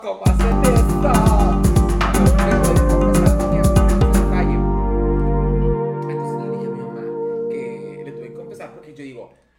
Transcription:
0.26 G1 D3 G3 A#3 F4, kick, shaker
0.39 G3, djembe slap, djembe tone, shaker
0.51 A#3 D4 F4 G4, muted conga
0.64 G3, djembe tone, low conga, shaker
0.76 kick, shaker
0.89 A#3 D4 F4 G4, muted conga, djembe tone, low conga, shaker
1.14 G3, djembe tone, low conga, shaker
1.26 F3, kick, muted conga, djembe bass, shaker
1.39 G3 A#3 D4 F4 G4, djembe tone, djembe bass, shaker
1.64 kick, muted conga, djembe tone, high conga, low conga, shaker
1.76 A#3 D4 F4 G4, kick, shaker
1.89 djembe tone, shaker
2.01 djembe slap, muted conga, high conga
2.14 G3 A#3 D4 F4 G4, high conga, djembe tone, shaker
2.26 F3 G4 D5, kick, shaker
2.39 G3, djembe slap, djembe tone, shaker
2.51 A#3 D4 F4 G4, muted conga, djembe bass
2.64 F3 C5, djembe tone, low conga, shaker
2.76 D4 C5, kick, shaker
2.89 A#3 D4 F4 G4, muted conga, djembe tone, low conga, shaker
3.01 G3, high conga
3.14 G3, djembe tone, low conga, shaker
3.26 D5, kick, muted conga, high conga, shaker
3.39 A#3 D4 F4 G4, djembe tone, shaker
3.52 low conga
3.64 kick, muted conga, high conga, djembe tone, shaker
3.76 G3 A#3 D4 F4 G4, kick, shaker
3.89 djembe tone, high conga, shaker
4.01 G1 D3 G3 A#3 D4 F4 G4 A#4, kick, muted conga
4.14 djembe slap, high conga, djembe tone, shaker

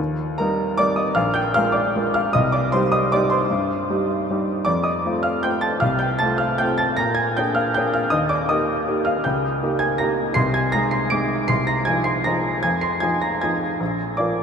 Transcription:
0.00 D#2
0.38 G3 D#4 A#4 A#5
0.78 G3 D#4 A#4 D5 D6
0.96 D#5 D#6
1.15 A#1 F5 F6
1.34 G5 G6
1.54 G#3 F4 A#4 F5 F6
1.72 D5 D6
1.96 G#3 F4 A#4
2.14 F5 F6
2.33 C2 D#5 D#6
2.52 D5 D6
2.72 G3 D#4 G4 C5 C6
2.92 D#5 D#6
3.12 G3 D#4 G4 D5 D6
3.30 C5 C6
3.51 G2
3.90 G3 D#4 G4
4.31 G3 D#4 G4
4.65 F2 D5 D6
4.84 D#5 D#6
5.06 A3 C4 F4
5.23 F5 F6
5.43 A3 C4 F4 G5 G6
5.61 A5 A6
5.80 C2 F5 F6
5.99 G5 G6
6.19 A3 C4 F4 A5 A6
6.38 F5 F6
6.58 A3 C4 F4 G5 G6
6.78 A5 A6
6.97 A#2 A#5 A#6
7.15 G#5 G#6
7.37 A#3 D4 G#4 G5 G6
7.55 F5 F6
7.74 A#3 D4 G#4 G5 G6
7.94 F5 F6
8.10 D#2 D#5 D#6
8.29 D5 D6
8.49 A#3 D#4 G4 D#5 D#6
8.88 A#3 D#4 G4
9.05 F5 F6
9.24 C#2 G5 G6
9.63 A#3 D#4 G4
9.79 G#5 G#6
9.98 A#3 D#4 G4 A#5 A#6
10.34 C2 C6 C7
10.54 G#5 G#6
10.72 G#3 D#4 G#4 A#5 A#6
10.91 C6 C7
11.10 G#3 D#4 G#4 D6 D7
11.48 C2 C6 C7
11.67 A#5 A#6
11.85 F3 D#4 G#4 G#5 G#6
12.04 C6 C7
12.24 F3 D#4 G#4 A#5 A#6
12.63 F2 G#5 G#6
12.81 C6 C7
13.00 F3 D#4 G#4 G#5 G#6
13.22 A#5 A#6
13.41 F3 D#4 G#4 G#5 G#6
13.81 A#1
14.17 F3 F4 A#4 D5 D6

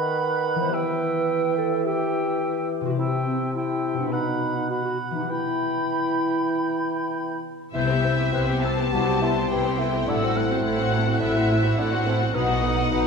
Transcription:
Already playing: D#3 B3 F#4 B4 F#5 B5
0.55 E3
0.60 B3 C5
0.64 E4
0.69 G4 B4
0.73 E3 E5 G5
1.58 A4
1.85 G4 E5 G5
2.81 C3
2.85 C4 F#4
2.90 E4
2.94 G4
2.99 C3 E4 E5 G5
3.26 C4
3.55 E4 E5 G5
3.94 B2
3.98 B3 D4
4.03 F#4
4.07 B4
4.12 B2 D#4 F#5 B5
4.56 D#4
4.70 F#4 F#5 B5
4.85 F#4
5.11 E3
5.16 B3 D#4
5.20 G4
5.24 B4
5.30 E3 E4 G5 B5
7.74 C2 C3 B3 E4 G4 B4 C5 E5 G6
7.88 B3 C4 G4 C5
8.03 B3 E4 B4 C5
8.18 B3 C4 G4 C5
8.32 C2 C3 B3 E4 G4 B4 C5 F#6
8.48 B3 C4 G4 C5
8.63 B3 E4 G4 B4 C5 A5 E6
8.78 B3 C4 G4 C5
8.92 C2 C3 G3 B3 E4 F#4 B4 C5 D6
9.07 B3 C4 G4 C5
9.22 B3 E4 B4 C5 C6
9.36 B3 C4 G4 C5
9.50 C2 C3 B3 E4 G4 B4 C5 G5
9.65 B3 C4 G4 C5
9.79 B3 E4 G4 A4 B4 C5
9.94 B3 C4 G4 C5
10.08 A1 A2 A3 C4 D4 E4 A4 F#5 E6
10.22 C4 F#4 C5
10.36 A3 C4 E4 A4 F#6
10.50 C4 F#4 C5
10.64 A1 A2 A3 E4 A4 C5 F#5
10.79 C4 F#4 C5
10.93 A3 E4 F#4 A4
11.07 C4 F#4 C5
11.21 A1 A2 A3 E4 A4 E5
11.35 C4 F#4 C5
11.49 A3 E4 A4
11.64 C4 F#4 C5
11.77 A1 A2 A3 D4 E4 A4 C5 D5 F#5 F#6
11.92 C4 F#4 C5
12.06 A3 C4 E4 F#4 A4 C5
12.21 C4 F#4 C5
12.34 B1 B2 F#3 B3 D#4 B4 F#5 D#6
12.49 B3 F#4 D#5
12.62 F#3 D#4 A4 B4
12.77 B3 F#4 D#5
12.91 B1 B2 F#3 D#4 B4 D#6

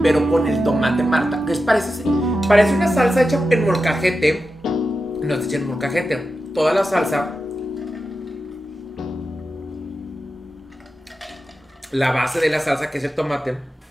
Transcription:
Already playing: E2 G3 B3 D4 F#4
0.04 D4
0.48 A3
0.91 B3
1.20 D4
2.05 E2 G3 B3 D4 E4
2.13 F#4
2.21 B3
2.34 G3
2.92 F#3
3.21 E3
4.64 A3 B3 D#4 F#4
6.95 A3 B3 D#4 F#4
8.97 E2 G3 B3 D4 F#4
11.28 E2 G3 B3 D4 F#4

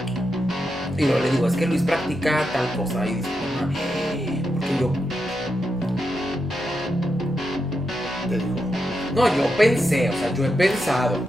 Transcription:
0.00 B2 F#3
0.16 B2 F#3
0.33 B2 F#3
0.49 F#2 C#3 F#3
0.68 F#2 C#3 F#3
0.85 F#2 C#3
1.02 C#3 F3 G#3
1.19 C#3 F3 G#3
1.36 C#3 F3
1.53 C#3 F3
1.71 C#3 F3
1.88 F#2 C#3 F#3
2.05 F#2 C#3
2.22 F#2 C#3
2.38 B2 F#3 B3
2.56 B2 F#3 B3
2.74 B2 F#3
2.90 B2 F#3
3.06 B2 F#3
3.24 F#2 C#3 F#3
3.40 F#2 C#3 F#3
3.58 F#2 C#3
3.75 C#3 F3 G#3
3.93 C#3 F3 G#3
4.11 C#3 F3
4.27 C#3 F3
4.44 C#3 F3
4.62 F#2 C#3 F#3
4.79 F#2 C#3
4.95 F#2 C#3
5.11 B2 F#3 B3
5.27 B2 F#3 B3
5.47 B2 F#3
5.63 B2 F#3
5.82 B2 F#3
5.97 F#2 C#3 F#3
6.16 F#2 C#3 F#3
6.34 F#2 C#3
6.50 C#3 F3 G#3
6.67 C#3 F3 G#3
6.85 C#3 F3
7.02 C#3 F3
7.20 C#3 F3
7.37 F#2 C#3 F#3
7.55 F#2 C#3
7.72 F#2 C#3
7.89 B2 F#3 B3
8.05 B2 F#3 B3
8.23 B2 F#3
8.40 B2 F#3
8.57 B2 F#3
8.73 F#2 C#3 F#3
8.91 F#2 C#3 F#3
9.09 F#2 C#3
9.26 C#3 F3 G#3
9.42 C#3 F3 G#3
9.60 C#3 F3
9.77 C#3 F3
9.94 C#3 F3
10.11 F#2 C#3 F#3
10.29 F#2 C#3
10.46 F#2 C#3
10.63 B2 F#3 B3
10.80 B2 F#3 B3
10.97 B2 F#3
11.15 B2 F#3

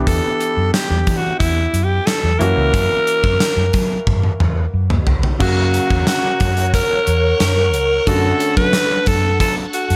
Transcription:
Already playing: E3 B3 D4 G4
0.07 E2 A4, kick, closed hi-hat
0.40 closed hi-hat
0.57 F#2
0.73 G4, snare, closed hi-hat
0.90 E2
1.07 E3, kick, closed hi-hat
1.17 F#4
1.39 E2 E4, kick, closed hi-hat
1.73 F#2, closed hi-hat
1.84 G4
2.06 A4, snare, closed hi-hat
2.23 E2
2.39 F#2 E3 A#3 C#4 F#4 A#4, closed hi-hat
2.57 C#2
2.74 F#2, kick, closed hi-hat
3.07 closed hi-hat
3.24 F#2, kick
3.40 snare, closed hi-hat
3.57 F#2
3.73 F#3, kick, closed hi-hat
4.07 F#2, kick, high tom
4.24 high tom
4.40 E2, mid tom
4.74 F#2
4.90 mid tom
5.07 C#2, floor tom
5.23 floor tom
5.39 F#2 C#3 F#3 A#3 F#4 A#4 C#5 F#5 C#6, kick, crash
5.74 closed hi-hat
5.90 E2, kick
6.07 F#4, snare, closed hi-hat
6.40 F#2, kick, closed hi-hat
6.57 closed hi-hat
6.74 A#4, kick, closed hi-hat
7.07 E2, closed hi-hat
7.40 F#2 A#4, snare, closed hi-hat
7.74 C#2, closed hi-hat
8.07 F#2 D3 A3 C#4 F#4 A4, kick, closed hi-hat
8.40 closed hi-hat
8.57 F#3 B4, kick
8.73 snare, closed hi-hat
9.06 F#2 A4, kick, closed hi-hat
9.40 F#3 A4, kick, closed hi-hat
9.73 F#4, closed hi-hat
9.90 F#2, closed hi-hat

